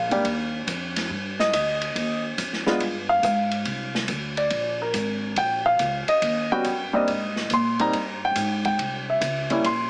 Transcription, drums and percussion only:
0.11 ride
0.25 kick, ride
0.67 kick, hi-hat pedal, ride
0.96 snare, ride
1.10 kick
1.39 snare
1.53 kick, hi-hat pedal, ride
1.82 ride
1.96 kick, ride
2.38 kick, hi-hat pedal, ride
2.53 snare
2.67 snare
2.80 kick, ride
3.23 kick, hi-hat pedal, ride
3.51 ride
3.65 kick, ride
3.95 snare
4.08 kick, hi-hat pedal, ride
4.37 ride
4.50 kick, ride
4.94 kick, hi-hat pedal, ride
5.36 kick, ride
5.79 kick, hi-hat pedal, ride
6.08 ride
6.22 kick, ride
6.64 kick, hi-hat pedal, ride
7.08 kick, ride
7.36 snare
7.50 kick, hi-hat pedal, ride
7.79 ride
7.93 kick, ride
8.36 kick, hi-hat pedal, ride
8.65 kick, ride
8.79 kick, ride
9.21 kick, hi-hat pedal, ride
9.50 ride
9.64 kick, ride

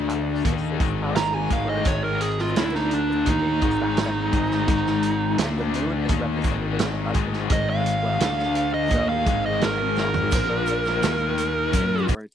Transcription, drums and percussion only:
0.09 closed hi-hat
0.45 kick, closed hi-hat
0.80 kick, closed hi-hat
1.16 snare, closed hi-hat
1.50 kick, closed hi-hat
1.85 kick, closed hi-hat
2.21 closed hi-hat
2.39 snare
2.56 snare, closed hi-hat
2.75 snare
2.91 closed hi-hat
3.26 kick, closed hi-hat
3.61 kick, closed hi-hat
3.97 snare, closed hi-hat
4.33 kick, closed hi-hat
4.51 snare
4.68 kick, closed hi-hat
4.87 snare
5.03 closed hi-hat
5.38 snare, closed hi-hat
5.74 closed hi-hat
6.09 kick, closed hi-hat
6.44 kick, closed hi-hat
6.79 snare, closed hi-hat
7.14 kick, closed hi-hat
7.33 snare
7.50 kick, closed hi-hat
7.86 closed hi-hat
8.20 snare, closed hi-hat
8.39 snare
8.55 closed hi-hat
8.90 kick, closed hi-hat
9.26 kick, closed hi-hat
9.61 snare, closed hi-hat
9.97 snare
10.14 floor tom
10.31 kick, closed hi-hat, splash, shaker
10.66 closed hi-hat, shaker
10.85 snare, shaker
11.03 snare, closed hi-hat, shaker
11.38 closed hi-hat, shaker
11.73 kick, closed hi-hat, shaker
12.09 kick, closed hi-hat, shaker

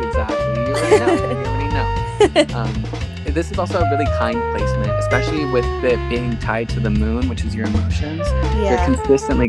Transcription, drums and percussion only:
0.03 ride
0.13 kick, ride
0.29 snare, ride
0.39 hi-hat pedal
0.55 ride
0.66 kick, ride
0.83 snare
0.92 kick, hi-hat pedal, ride
1.08 ride
1.18 kick, ride
1.44 kick, hi-hat pedal, ride
1.60 ride
1.70 kick, ride
1.96 kick, hi-hat pedal, ride
2.22 kick, ride
2.49 kick, hi-hat pedal, ride
2.64 snare, ride
2.74 kick, ride
2.84 snare
2.93 snare
3.01 kick, hi-hat pedal, ride
3.17 ride
3.27 kick, ride
3.54 kick, hi-hat pedal, ride
3.70 snare, ride
3.80 kick, ride
4.06 kick, hi-hat pedal, ride
4.21 ride
4.32 kick, ride
4.58 kick, hi-hat pedal, ride
4.74 ride
4.84 kick, ride
5.11 kick, hi-hat pedal, ride
5.27 snare, ride
5.37 kick, ride
5.63 kick, hi-hat pedal, ride
5.90 kick, ride
6.16 kick, hi-hat pedal, ride
6.32 ride
6.42 kick, ride
6.69 kick, hi-hat pedal, ride
6.85 ride
6.95 kick, ride
7.22 kick, hi-hat pedal, ride
7.37 kick, ride
7.64 snare
7.74 snare, hi-hat pedal
7.90 kick, crash
8.00 kick
8.26 kick, hi-hat pedal, ride
8.42 snare, ride
8.52 kick, ride
8.68 ride
8.78 kick, hi-hat pedal, ride
8.93 ride
9.04 kick, ride
9.31 kick, hi-hat pedal, ride

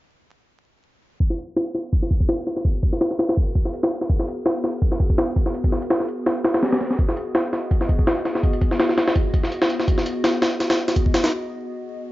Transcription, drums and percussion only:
1.20 kick, closed hi-hat
1.30 snare
1.38 closed hi-hat
1.56 snare, closed hi-hat
1.75 snare, closed hi-hat
1.93 kick, closed hi-hat
2.02 snare
2.11 kick, closed hi-hat
2.20 kick
2.29 snare, closed hi-hat
2.47 snare, closed hi-hat
2.57 snare
2.65 kick, closed hi-hat
2.75 closed hi-hat
2.83 kick, closed hi-hat
2.93 snare
3.01 snare, closed hi-hat
3.11 snare
3.19 snare, closed hi-hat
3.29 snare, closed hi-hat
3.37 kick, closed hi-hat
3.55 kick, closed hi-hat
3.65 snare
3.73 closed hi-hat
3.83 snare
3.92 closed hi-hat
4.01 snare
4.10 kick, closed hi-hat
4.19 snare
4.28 closed hi-hat
4.46 snare, closed hi-hat
4.64 snare, closed hi-hat
4.82 kick, closed hi-hat
4.92 snare
5.00 kick, closed hi-hat
5.10 kick
5.18 snare, closed hi-hat
5.36 kick, closed hi-hat
5.46 snare
5.54 closed hi-hat
5.64 kick, closed hi-hat
5.72 snare
5.82 closed hi-hat
5.90 snare, closed hi-hat
6.00 snare
6.08 closed hi-hat
6.26 snare, closed hi-hat
6.45 snare, closed hi-hat
6.54 snare, closed hi-hat
6.63 snare, closed hi-hat
6.72 snare, closed hi-hat
6.81 snare, closed hi-hat
6.91 snare
6.99 kick, closed hi-hat
7.09 snare
7.17 closed hi-hat
7.35 snare, closed hi-hat
7.53 snare, closed hi-hat
7.71 kick, closed hi-hat
7.81 snare
7.89 kick, closed hi-hat
7.99 kick
8.07 snare, closed hi-hat
8.25 snare, closed hi-hat
8.35 snare
8.43 kick, closed hi-hat
8.53 closed hi-hat
8.61 kick, closed hi-hat
8.71 snare
8.80 snare, closed hi-hat
8.89 snare
8.98 snare, closed hi-hat
9.07 snare, closed hi-hat
9.16 kick, closed hi-hat
9.34 kick, closed hi-hat
9.44 snare
9.52 closed hi-hat
9.62 snare
9.70 closed hi-hat
9.80 snare
9.88 kick, closed hi-hat
9.98 snare
10.06 closed hi-hat
10.24 snare, closed hi-hat
10.42 snare, closed hi-hat
10.60 snare, closed hi-hat
10.70 snare, closed hi-hat
10.88 snare, closed hi-hat
10.96 kick, closed hi-hat
11.06 kick
11.14 snare, closed hi-hat
11.24 snare, closed hi-hat

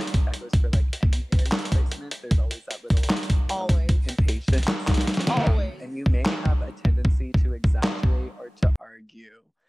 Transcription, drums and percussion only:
0.01 closed hi-hat
0.07 closed hi-hat
0.14 kick, closed hi-hat
0.34 closed hi-hat
0.53 kick, closed hi-hat
0.73 kick, closed hi-hat
0.93 closed hi-hat
1.03 kick
1.13 closed hi-hat
1.32 kick, closed hi-hat
1.39 closed hi-hat
1.46 closed hi-hat
1.52 snare, clap, closed hi-hat
1.59 closed hi-hat
1.65 closed hi-hat
1.72 kick, closed hi-hat
1.92 closed hi-hat
2.11 closed hi-hat
2.31 kick, closed hi-hat
2.51 closed hi-hat
2.71 closed hi-hat
2.90 kick, closed hi-hat
2.97 closed hi-hat
3.03 closed hi-hat
3.10 snare, clap, closed hi-hat
3.16 closed hi-hat
3.23 closed hi-hat
3.30 kick, closed hi-hat
3.49 closed hi-hat
3.69 kick, closed hi-hat
3.89 kick, closed hi-hat
4.09 closed hi-hat
4.18 kick
4.28 closed hi-hat
4.48 kick, closed hi-hat
4.53 closed hi-hat
4.58 closed hi-hat
4.63 closed hi-hat
4.68 snare, clap, closed hi-hat
4.87 kick, snare, clap, closed hi-hat
4.94 snare, closed hi-hat
5.01 closed hi-hat
5.07 snare, closed hi-hat
5.14 snare, closed hi-hat
5.21 closed hi-hat
5.27 snare, closed hi-hat
5.37 snare
5.47 kick
6.06 kick
6.26 snare, clap
6.45 kick
6.85 kick
7.05 kick
7.34 kick
7.64 kick
7.83 snare, clap
8.03 kick
8.63 kick

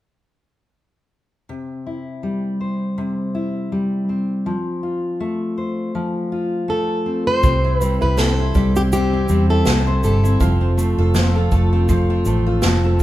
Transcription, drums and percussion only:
7.43 kick, shaker
7.81 shaker
8.18 snare, shaker
8.55 kick, shaker
8.76 shaker
8.92 shaker
9.29 shaker
9.66 snare, shaker
10.03 shaker
10.25 shaker
10.41 kick, shaker
10.78 shaker
11.15 snare, shaker
11.52 kick, shaker
11.89 kick, shaker
12.25 shaker
12.62 snare, shaker

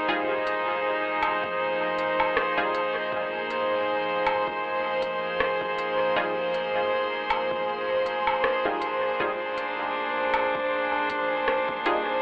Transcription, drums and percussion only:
0.08 kick
0.47 closed hi-hat
1.23 closed hi-hat, low woodblock
1.44 kick
1.99 closed hi-hat
2.20 low woodblock
2.37 cross-stick
2.57 kick
2.75 closed hi-hat
3.12 kick
3.50 closed hi-hat
4.27 closed hi-hat, low woodblock
4.47 kick
5.02 kick, closed hi-hat
5.40 cross-stick
5.61 kick
5.79 closed hi-hat
6.16 kick
6.54 closed hi-hat
7.30 closed hi-hat, low woodblock
7.51 kick
8.06 closed hi-hat
8.27 low woodblock
8.44 cross-stick
8.65 kick
8.82 closed hi-hat
9.20 kick
9.58 closed hi-hat
10.34 closed hi-hat, low woodblock
10.55 kick
11.10 kick, closed hi-hat
11.48 cross-stick
11.69 kick
11.86 closed hi-hat

